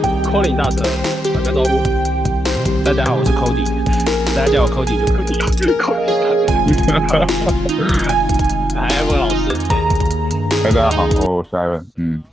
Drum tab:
HH |x-----------x-----------x-----------x---x---x---x-----------x-----------x-----------x-----------|x-----------x-----------x-----------x-----------x-----------x-----------x-----------x-----------|x-----------x-----------x-----------x---x---x---x-----------x-----------x-----------x-----------|x-----------x-----------x---x---x---x--x--x--x--------------------------------------------------|
SD |------------------------------------------------o-----------o-----------------------------------|------------------------------------------------o-----------------------------------r-----------|------------------------------------------------o-----------o-----------------------------------|------------------------------------------------------------------------------------------------|
BD |o-----------------------------------o-----------------------------------------o-----------------|------------o-----------------------o-----------------------o-----------------------------------|o-----------------------------------o-----------------------------------------o-----------------|------------o-----------------------o-----------------------------------------------------------|

HH |x-----------x--x--x--x--x-----------x-----------x-----------x-----------x-----------x--x--x--x--|x-----------x--x--x--x--x-----------x-----------x-----------x-----------x-----------x--x--x--x--|x-----------x--x--x--x--x-----------x-----------x-----------x-----------x-----------x--x--x-----|
SD |------------------------------------------------o-----------------------------------------------|------------------------------------------------o-----------------------------------r-----------|------------------------------------------------o-----------------------------------------------|
BD |o-----------o-----o-----------------------------------------o-----------------------o-----------|------------o-----o-----------------------------------------o-----------------------------------|o-----------o-----o-----------------------------------------o-----------------------o-----------|